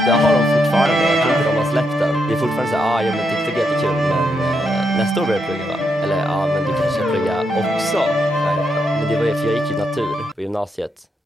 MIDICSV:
0, 0, Header, 1, 4, 480
1, 0, Start_track
1, 0, Tempo, 566572
1, 105, Time_signature, 2, 2, 24, 8
1, 5866, Tempo, 549451
1, 7786, Tempo, 580833
1, 8775, End_track
2, 0, Start_track
2, 0, Title_t, "Dizi"
2, 0, Program_c, 0, 73
2, 0, Note_on_c, 0, 79, 100
2, 98, Note_on_c, 0, 74, 89
2, 110, Note_off_c, 0, 79, 0
2, 584, Note_off_c, 0, 74, 0
2, 4895, Note_on_c, 0, 74, 75
2, 5351, Note_off_c, 0, 74, 0
2, 5385, Note_on_c, 0, 74, 78
2, 5633, Note_on_c, 0, 72, 72
2, 5646, Note_off_c, 0, 74, 0
2, 5754, Note_on_c, 0, 74, 75
2, 5767, Note_off_c, 0, 72, 0
2, 5860, Note_off_c, 0, 74, 0
2, 5865, Note_on_c, 0, 69, 77
2, 6322, Note_off_c, 0, 69, 0
2, 6359, Note_on_c, 0, 79, 93
2, 6472, Note_off_c, 0, 79, 0
2, 6475, Note_on_c, 0, 76, 85
2, 6810, Note_off_c, 0, 76, 0
2, 6843, Note_on_c, 0, 74, 92
2, 7279, Note_off_c, 0, 74, 0
2, 7303, Note_on_c, 0, 76, 75
2, 7344, Note_on_c, 0, 74, 82
2, 7353, Note_off_c, 0, 76, 0
2, 7546, Note_on_c, 0, 76, 81
2, 7559, Note_off_c, 0, 74, 0
2, 7771, Note_off_c, 0, 76, 0
2, 7776, Note_on_c, 0, 74, 74
2, 8463, Note_off_c, 0, 74, 0
2, 8775, End_track
3, 0, Start_track
3, 0, Title_t, "Erhu"
3, 0, Program_c, 1, 110
3, 0, Note_on_c, 1, 79, 104
3, 133, Note_on_c, 1, 74, 94
3, 146, Note_off_c, 1, 79, 0
3, 602, Note_off_c, 1, 74, 0
3, 607, Note_on_c, 1, 79, 107
3, 727, Note_on_c, 1, 76, 119
3, 740, Note_off_c, 1, 79, 0
3, 1092, Note_on_c, 1, 74, 94
3, 1105, Note_off_c, 1, 76, 0
3, 1336, Note_on_c, 1, 72, 83
3, 1349, Note_off_c, 1, 74, 0
3, 1450, Note_off_c, 1, 72, 0
3, 1455, Note_on_c, 1, 74, 73
3, 1562, Note_off_c, 1, 74, 0
3, 1585, Note_on_c, 1, 74, 81
3, 1816, Note_on_c, 1, 72, 76
3, 1829, Note_off_c, 1, 74, 0
3, 1936, Note_on_c, 1, 74, 79
3, 1948, Note_off_c, 1, 72, 0
3, 2069, Note_on_c, 1, 69, 92
3, 2082, Note_off_c, 1, 74, 0
3, 2540, Note_on_c, 1, 79, 96
3, 2553, Note_off_c, 1, 69, 0
3, 2651, Note_on_c, 1, 76, 101
3, 2664, Note_off_c, 1, 79, 0
3, 3001, Note_off_c, 1, 76, 0
3, 3006, Note_on_c, 1, 74, 90
3, 3253, Note_on_c, 1, 72, 85
3, 3266, Note_off_c, 1, 74, 0
3, 3351, Note_off_c, 1, 72, 0
3, 3356, Note_on_c, 1, 74, 86
3, 3480, Note_on_c, 1, 72, 90
3, 3493, Note_off_c, 1, 74, 0
3, 3709, Note_off_c, 1, 72, 0
3, 3720, Note_on_c, 1, 74, 81
3, 3838, Note_on_c, 1, 76, 91
3, 3851, Note_off_c, 1, 74, 0
3, 3950, Note_on_c, 1, 79, 91
3, 3963, Note_off_c, 1, 76, 0
3, 4416, Note_off_c, 1, 79, 0
3, 4422, Note_on_c, 1, 79, 73
3, 4545, Note_on_c, 1, 76, 76
3, 4557, Note_off_c, 1, 79, 0
3, 4924, Note_on_c, 1, 74, 78
3, 4937, Note_off_c, 1, 76, 0
3, 5128, Note_off_c, 1, 74, 0
3, 5128, Note_on_c, 1, 74, 61
3, 5161, Note_on_c, 1, 72, 78
3, 5173, Note_off_c, 1, 74, 0
3, 5273, Note_on_c, 1, 74, 76
3, 5286, Note_off_c, 1, 72, 0
3, 5392, Note_off_c, 1, 74, 0
3, 5409, Note_on_c, 1, 74, 80
3, 5642, Note_on_c, 1, 72, 73
3, 5654, Note_off_c, 1, 74, 0
3, 5765, Note_on_c, 1, 74, 82
3, 5778, Note_off_c, 1, 72, 0
3, 5888, Note_on_c, 1, 69, 78
3, 5901, Note_off_c, 1, 74, 0
3, 6367, Note_on_c, 1, 79, 84
3, 6380, Note_off_c, 1, 69, 0
3, 6491, Note_on_c, 1, 76, 88
3, 6504, Note_off_c, 1, 79, 0
3, 6861, Note_on_c, 1, 74, 87
3, 6874, Note_off_c, 1, 76, 0
3, 7079, Note_off_c, 1, 74, 0
3, 7085, Note_on_c, 1, 72, 77
3, 7299, Note_off_c, 1, 72, 0
3, 7340, Note_on_c, 1, 74, 81
3, 7570, Note_on_c, 1, 76, 72
3, 7584, Note_off_c, 1, 74, 0
3, 7813, Note_on_c, 1, 74, 75
3, 7825, Note_off_c, 1, 76, 0
3, 8503, Note_off_c, 1, 74, 0
3, 8508, Note_on_c, 1, 84, 64
3, 8630, Note_on_c, 1, 86, 65
3, 8643, Note_off_c, 1, 84, 0
3, 8765, Note_off_c, 1, 86, 0
3, 8775, End_track
4, 0, Start_track
4, 0, Title_t, "Cello"
4, 0, Program_c, 2, 42
4, 0, Note_on_c, 2, 57, 99
4, 109, Note_on_c, 2, 50, 81
4, 122, Note_off_c, 2, 57, 0
4, 590, Note_off_c, 2, 50, 0
4, 599, Note_on_c, 2, 55, 105
4, 708, Note_off_c, 2, 55, 0
4, 723, Note_on_c, 2, 52, 101
4, 1090, Note_on_c, 2, 50, 77
4, 1102, Note_off_c, 2, 52, 0
4, 1448, Note_off_c, 2, 50, 0
4, 1455, Note_on_c, 2, 50, 70
4, 1562, Note_off_c, 2, 50, 0
4, 1566, Note_on_c, 2, 50, 78
4, 2048, Note_on_c, 2, 45, 67
4, 2061, Note_off_c, 2, 50, 0
4, 2524, Note_on_c, 2, 55, 85
4, 2537, Note_off_c, 2, 45, 0
4, 2638, Note_on_c, 2, 52, 81
4, 2651, Note_off_c, 2, 55, 0
4, 2994, Note_on_c, 2, 50, 82
4, 3007, Note_off_c, 2, 52, 0
4, 3461, Note_on_c, 2, 48, 84
4, 3474, Note_off_c, 2, 50, 0
4, 3919, Note_off_c, 2, 48, 0
4, 3924, Note_on_c, 2, 55, 85
4, 4377, Note_off_c, 2, 55, 0
4, 4421, Note_on_c, 2, 55, 74
4, 4539, Note_on_c, 2, 52, 68
4, 4551, Note_off_c, 2, 55, 0
4, 4899, Note_on_c, 2, 50, 66
4, 4912, Note_off_c, 2, 52, 0
4, 5387, Note_off_c, 2, 50, 0
4, 5394, Note_on_c, 2, 50, 67
4, 5639, Note_on_c, 2, 48, 70
4, 5652, Note_off_c, 2, 50, 0
4, 5879, Note_on_c, 2, 45, 68
4, 5892, Note_off_c, 2, 48, 0
4, 6369, Note_on_c, 2, 55, 76
4, 6382, Note_off_c, 2, 45, 0
4, 6492, Note_on_c, 2, 52, 80
4, 6505, Note_off_c, 2, 55, 0
4, 6844, Note_off_c, 2, 52, 0
4, 6859, Note_on_c, 2, 50, 76
4, 7288, Note_off_c, 2, 50, 0
4, 7324, Note_on_c, 2, 50, 77
4, 7763, Note_off_c, 2, 50, 0
4, 7802, Note_on_c, 2, 50, 67
4, 8476, Note_off_c, 2, 50, 0
4, 8775, End_track
0, 0, End_of_file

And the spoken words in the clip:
Det har de fortfarande. Jag tror Ja. inte de har släppt den. Det är fortfarande så här, ah, ja men TikTok är jättekul men eh, nästa år börjar jag plugga va? Eller ja, ah, men du kanske ska plugga också. Så här. Men det var ju, för jag gick ju natur på gymnasiet,